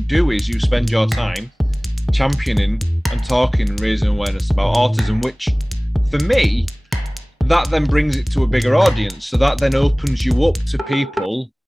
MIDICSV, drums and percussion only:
0, 0, Header, 1, 2, 480
1, 0, Start_track
1, 0, Tempo, 483871
1, 1589, Time_signature, 4, 2, 24, 8
1, 11168, End_track
2, 0, Start_track
2, 0, Title_t, "Drums"
2, 149, Note_on_c, 9, 36, 107
2, 248, Note_off_c, 9, 36, 0
2, 389, Note_on_c, 9, 42, 95
2, 489, Note_off_c, 9, 42, 0
2, 522, Note_on_c, 9, 42, 42
2, 621, Note_off_c, 9, 42, 0
2, 629, Note_on_c, 9, 36, 125
2, 728, Note_off_c, 9, 36, 0
2, 869, Note_on_c, 9, 42, 90
2, 968, Note_off_c, 9, 42, 0
2, 1109, Note_on_c, 9, 26, 105
2, 1109, Note_on_c, 9, 36, 106
2, 1208, Note_off_c, 9, 26, 0
2, 1209, Note_off_c, 9, 36, 0
2, 1349, Note_on_c, 9, 42, 97
2, 1449, Note_off_c, 9, 42, 0
2, 1589, Note_on_c, 9, 36, 113
2, 1688, Note_off_c, 9, 36, 0
2, 1722, Note_on_c, 9, 42, 36
2, 1821, Note_off_c, 9, 42, 0
2, 1829, Note_on_c, 9, 42, 92
2, 1928, Note_off_c, 9, 42, 0
2, 1962, Note_on_c, 9, 42, 46
2, 2061, Note_off_c, 9, 42, 0
2, 2069, Note_on_c, 9, 36, 106
2, 2169, Note_off_c, 9, 36, 0
2, 2310, Note_on_c, 9, 42, 94
2, 2409, Note_off_c, 9, 42, 0
2, 2442, Note_on_c, 9, 42, 41
2, 2541, Note_off_c, 9, 42, 0
2, 2549, Note_on_c, 9, 36, 123
2, 2550, Note_on_c, 9, 42, 40
2, 2649, Note_off_c, 9, 36, 0
2, 2649, Note_off_c, 9, 42, 0
2, 2790, Note_on_c, 9, 42, 91
2, 2889, Note_off_c, 9, 42, 0
2, 3029, Note_on_c, 9, 36, 105
2, 3030, Note_on_c, 9, 26, 98
2, 3129, Note_off_c, 9, 26, 0
2, 3129, Note_off_c, 9, 36, 0
2, 3163, Note_on_c, 9, 42, 28
2, 3262, Note_off_c, 9, 42, 0
2, 3270, Note_on_c, 9, 42, 91
2, 3369, Note_off_c, 9, 42, 0
2, 3509, Note_on_c, 9, 36, 110
2, 3609, Note_off_c, 9, 36, 0
2, 3642, Note_on_c, 9, 42, 34
2, 3742, Note_off_c, 9, 42, 0
2, 3750, Note_on_c, 9, 42, 91
2, 3849, Note_off_c, 9, 42, 0
2, 3990, Note_on_c, 9, 36, 100
2, 4089, Note_off_c, 9, 36, 0
2, 4230, Note_on_c, 9, 42, 91
2, 4329, Note_off_c, 9, 42, 0
2, 4363, Note_on_c, 9, 42, 39
2, 4462, Note_off_c, 9, 42, 0
2, 4470, Note_on_c, 9, 36, 120
2, 4569, Note_off_c, 9, 36, 0
2, 4710, Note_on_c, 9, 42, 89
2, 4809, Note_off_c, 9, 42, 0
2, 4950, Note_on_c, 9, 26, 100
2, 4950, Note_on_c, 9, 36, 105
2, 5049, Note_off_c, 9, 26, 0
2, 5049, Note_off_c, 9, 36, 0
2, 5189, Note_on_c, 9, 42, 91
2, 5289, Note_off_c, 9, 42, 0
2, 5429, Note_on_c, 9, 36, 105
2, 5529, Note_off_c, 9, 36, 0
2, 5562, Note_on_c, 9, 42, 33
2, 5662, Note_off_c, 9, 42, 0
2, 5669, Note_on_c, 9, 42, 89
2, 5768, Note_off_c, 9, 42, 0
2, 5909, Note_on_c, 9, 36, 96
2, 6008, Note_off_c, 9, 36, 0
2, 6149, Note_on_c, 9, 42, 88
2, 6248, Note_off_c, 9, 42, 0
2, 6281, Note_on_c, 9, 42, 42
2, 6381, Note_off_c, 9, 42, 0
2, 6389, Note_on_c, 9, 36, 113
2, 6389, Note_on_c, 9, 42, 41
2, 6488, Note_off_c, 9, 36, 0
2, 6488, Note_off_c, 9, 42, 0
2, 6629, Note_on_c, 9, 42, 87
2, 6728, Note_off_c, 9, 42, 0
2, 6869, Note_on_c, 9, 26, 97
2, 6869, Note_on_c, 9, 36, 98
2, 6968, Note_off_c, 9, 26, 0
2, 6968, Note_off_c, 9, 36, 0
2, 7002, Note_on_c, 9, 42, 31
2, 7101, Note_off_c, 9, 42, 0
2, 7109, Note_on_c, 9, 42, 88
2, 7208, Note_off_c, 9, 42, 0
2, 7349, Note_on_c, 9, 36, 102
2, 7448, Note_off_c, 9, 36, 0
2, 7482, Note_on_c, 9, 42, 34
2, 7581, Note_off_c, 9, 42, 0
2, 7588, Note_on_c, 9, 42, 86
2, 7687, Note_off_c, 9, 42, 0
2, 7829, Note_on_c, 9, 36, 94
2, 7928, Note_off_c, 9, 36, 0
2, 8068, Note_on_c, 9, 42, 85
2, 8168, Note_off_c, 9, 42, 0
2, 8200, Note_on_c, 9, 42, 42
2, 8300, Note_off_c, 9, 42, 0
2, 8308, Note_on_c, 9, 36, 116
2, 8408, Note_off_c, 9, 36, 0
2, 8549, Note_on_c, 9, 42, 83
2, 8648, Note_off_c, 9, 42, 0
2, 8789, Note_on_c, 9, 26, 104
2, 8789, Note_on_c, 9, 36, 98
2, 8888, Note_off_c, 9, 26, 0
2, 8888, Note_off_c, 9, 36, 0
2, 9029, Note_on_c, 9, 42, 88
2, 9128, Note_off_c, 9, 42, 0
2, 9269, Note_on_c, 9, 36, 109
2, 9269, Note_on_c, 9, 42, 30
2, 9368, Note_off_c, 9, 36, 0
2, 9368, Note_off_c, 9, 42, 0
2, 9401, Note_on_c, 9, 42, 34
2, 9500, Note_off_c, 9, 42, 0
2, 9509, Note_on_c, 9, 42, 89
2, 9608, Note_off_c, 9, 42, 0
2, 9641, Note_on_c, 9, 42, 52
2, 9741, Note_off_c, 9, 42, 0
2, 9749, Note_on_c, 9, 36, 95
2, 9848, Note_off_c, 9, 36, 0
2, 9989, Note_on_c, 9, 42, 88
2, 10088, Note_off_c, 9, 42, 0
2, 10121, Note_on_c, 9, 42, 44
2, 10221, Note_off_c, 9, 42, 0
2, 10229, Note_on_c, 9, 36, 113
2, 10229, Note_on_c, 9, 42, 43
2, 10328, Note_off_c, 9, 36, 0
2, 10328, Note_off_c, 9, 42, 0
2, 10468, Note_on_c, 9, 42, 88
2, 10568, Note_off_c, 9, 42, 0
2, 10709, Note_on_c, 9, 37, 57
2, 10808, Note_off_c, 9, 37, 0
2, 10841, Note_on_c, 9, 37, 58
2, 10940, Note_off_c, 9, 37, 0
2, 11081, Note_on_c, 9, 37, 82
2, 11168, Note_off_c, 9, 37, 0
2, 11168, End_track
0, 0, End_of_file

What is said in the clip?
do is you spend your time championing and talking and raising awareness about autism which for me that then brings it to a bigger audience. So that then opens you up to people